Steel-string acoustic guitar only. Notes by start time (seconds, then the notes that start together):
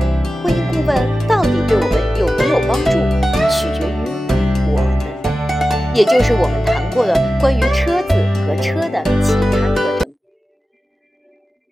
Already playing: C4 D4
0.01 E3
0.25 G4
0.48 G2 D4
0.73 C4
0.97 B2
1.20 A2
1.44 G2 D4
1.68 B3
1.92 G3
2.15 G4
2.38 D3 D4
2.63 A3
2.74 B3
2.85 G3
3.11 G4
3.34 D3 F#3 A3 D4 F#4
3.58 A3
3.81 F#3
4.06 F#4
4.29 C3 D4
4.55 C4
4.78 B2
5.00 C3
5.24 D3 D4
5.49 A3
5.72 F#3
5.96 F#4
6.19 A2 D4
6.44 A3
6.67 F#3
6.92 F#4
7.15 C3 D4
7.40 C4
7.62 E3
7.87 G4
8.10 G2 D4
8.35 C4
8.58 B2
8.82 A2
9.05 G2 D4
9.29 B3
9.52 G3
9.76 G4
10.00 D3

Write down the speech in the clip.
婚姻顾问到底对我们有没有帮助，取决于我们，也就是我们谈过的关于车子和车的其他特征。